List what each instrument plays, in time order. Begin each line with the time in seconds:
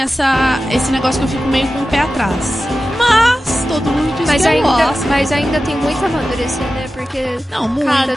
0.34 picked electric bass A1, overdriven electric guitar A2 E3 A3, transistor combo organ E4 A4, kick, snare, tambourine, crash
0.39 transistor combo organ C5
0.53 tambourine
0.64 picked electric bass A1, overdriven electric guitar A2 E3
0.72 picked electric bass C2, overdriven electric guitar C3 G3 C4, kick, snare, tambourine, crash
1.02 picked electric bass A1, overdriven electric guitar A2 E3
1.13 picked electric bass A1, overdriven electric guitar A2 E3, kick, snare, crash
1.21 picked electric bass A1, overdriven electric guitar A2 E3
1.30 picked electric bass C2, overdriven electric guitar C3 G3 C4, tambourine
1.51 kick, snare, tambourine, crash
1.60 picked electric bass A1, overdriven electric guitar A2 E3 A3
1.72 tambourine
1.80 picked electric bass A1, overdriven electric guitar A2 E3
1.91 picked electric bass C2, overdriven electric guitar C3 G3 C4, kick, snare, tambourine, crash
2.11 muted picked electric bass stroke, muted overdriven electric guitar stroke, tambourine
2.20 picked electric bass A1, overdriven electric guitar A2 E3
2.30 picked electric bass A1, overdriven electric guitar A2 E3 A3, kick, snare, tambourine, crash
2.59 picked electric bass G2, overdriven electric guitar G3 D4 G4
2.69 kick, snare, crash
2.88 picked electric bass A1, overdriven electric guitar A2 E3, tambourine
3.07 kick, snare, tambourine, crash
3.25 tambourine
3.45 picked electric bass A1, overdriven electric guitar A2 E3 A3, transistor combo organ E4, kick, snare, tambourine, crash
3.49 transistor combo organ A4 C5
3.66 tambourine
3.77 picked electric bass A1, overdriven electric guitar A2 E3
3.86 picked electric bass C2, overdriven electric guitar C3 G3 C4, kick, snare, tambourine, crash
4.15 picked electric bass A1, overdriven electric guitar A2 E3
4.25 picked electric bass A1, overdriven electric guitar A2 E3, kick, snare, crash
4.35 picked electric bass A1, overdriven electric guitar A2 E3
4.44 picked electric bass C2, overdriven electric guitar C3 G3 C4, tambourine
4.65 kick, snare, tambourine, crash
4.74 picked electric bass A1, overdriven electric guitar A2 E3 A3
4.84 tambourine
4.94 picked electric bass A1, overdriven electric guitar A2 E3
5.02 picked electric bass C2, overdriven electric guitar C3 G3 C4, kick, snare, tambourine, crash
5.22 muted overdriven electric guitar stroke, muted picked electric bass stroke, tambourine
5.33 picked electric bass A1, overdriven electric guitar A2 E3
5.42 picked electric bass A1, overdriven electric guitar A2 E3 A3, kick, snare, tambourine, crash
5.61 picked electric bass D2, overdriven electric guitar D3 A3 D4, transistor combo organ D4 A4 D5
5.81 kick, snare, tambourine, crash
6.00 picked electric bass D#2, overdriven electric guitar D#3 A#3 D#4, transistor combo organ E4 A4 C5, tambourine
6.20 picked electric bass D2, overdriven electric guitar D3 A3 D4, kick, snare, tambourine, crash
6.40 picked electric bass A1, overdriven electric guitar A2 E3 A3, snare, tambourine
6.60 picked electric bass A1, overdriven electric guitar A2 E3 A3 C4 E4, transistor combo organ E4 A4 C5, kick, crash, tambourine